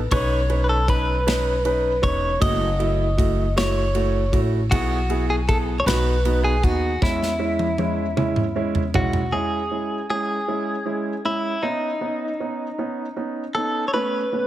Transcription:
0.11 B1 C#4 D#4 B4 C#5, kick, ride
0.50 C#4 D#4 B4, ride
0.64 B4
0.69 A4
0.88 C#4 D#4 B4, kick, ride
1.27 C#4 D#4 B4, snare, ride
1.65 C#4 D#4 B4, ride
2.02 E1 C#4 D#4 B4 C#5, kick, ride
2.40 F#1 A3 E4 F#4 D#5, kick, ride
2.79 A3 E4 F#4, ride
3.17 A3 E4 F#4, kick, ride
3.56 A3 E4 F#4 C#5, snare, ride
3.95 A3 E4 F#4, ride
4.32 A1 A3 E4 F#4, kick, ride
4.71 B1 B3 E4 F#4 G#4, kick, ride
5.09 B3 E4 G#4, ride
5.30 G#4
5.48 B3 E4 G#4 A4, kick, ride
5.80 C#5
5.86 B1 B3 D#4 F#4 B4, snare, ride
6.25 B3 D#4 F#4, ride
6.44 G#4
6.63 D#2 B3 D#4 F#4, kick, ride
7.01 E2 G#3 C#4 E4, kick, snare
7.23 snare
7.39 G#3 C#4 E4
7.59 high tom
7.78 G#3 C#4 E4, high tom
8.17 G#3 C#4 E4, mid tom
8.36 mid tom
8.56 G#3 C#4 E4
8.75 floor tom
8.94 B1 G#3 C#4 E4 F#4, floor tom
9.13 floor tom
9.32 G#3 C#4 E4 G#4
9.71 G#3 C#4 E4
10.10 G#3 C#4 E4 G#4
10.48 G#3 C#4 E4
10.85 G#3 C#4 E4
11.25 G#3 C#4 E4
11.62 B3 C#4 D#4
12.01 B3 C#4 D#4
12.40 B3 C#4 D#4
12.78 B3 C#4 D#4
13.16 B3 C#4 D#4
13.55 B3 C#4 D#4 A4
13.88 C#5
13.93 A3 B3 C#4 B4
14.32 A3 B3 C#4

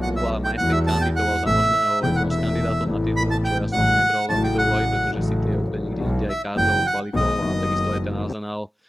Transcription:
Already playing: B1 B2 E3 G3 B3 F#4
0.02 F#5
0.16 E5
0.44 G5
0.58 E2 E3 G3 B3 F#5
0.63 F#4
0.72 E5
0.87 A5
1.01 G5
1.16 F#5
1.45 A1 A2 C3 A3 B3 E4 E5
2.01 E1 E2 C3 A3 B3 E4 G5
2.16 F#5
2.31 E5
2.85 A1 A2 C3 A3 B3
2.89 E4
3.16 B5
3.31 A5
3.45 G5
3.72 A1 A2 C#3 F#3 A3 F#4 F#5
4.29 A1 A2 C#3 F#3 A3 F#4 A5
4.44 G5
4.58 F#5
5.13 A1 A2 C#3 F#3 A3 F#4
5.71 A1
5.78 G#1
5.85 A1
5.92 A#1
5.99 B1 B2 E3 F#3 B3 F#4
6.30 E5
6.55 F#1 F#2 E3 F#3 B3 F#4 G5
6.87 F#5
7.13 B1 B2 D#3 F#3 B3 F#4 D#5
7.40 F#1 F#2 D#3 F#3 B3
7.45 F#4
8.29 C2 C3 E3 G3 C4 G4

